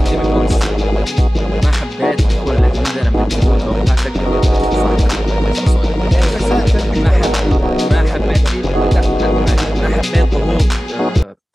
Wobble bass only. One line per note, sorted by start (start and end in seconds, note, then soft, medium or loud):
0.00 0.20 F#1 medium
0.23 1.04 G#1 medium
1.35 1.60 G#1 medium
2.19 2.44 G#1 medium
2.47 2.84 B1 loud
3.14 3.28 G#1 medium
3.31 3.40 G#1 medium
3.42 3.69 G#1 loud
3.70 3.84 G#1 loud
4.15 4.40 F#1 medium
4.43 4.68 F#1 medium
4.71 5.53 G#1 loud
5.83 6.09 G#1 loud
6.11 6.37 G#1 medium
6.39 6.93 G#1 loud
6.96 7.77 G#1 medium
7.91 8.17 G#1 medium
8.19 8.33 G#1 loud
8.64 8.89 F#1 loud
8.92 9.17 F#1 medium
9.20 10.01 G#1 loud
10.32 10.57 G#1 medium
11.16 11.22 G#1 medium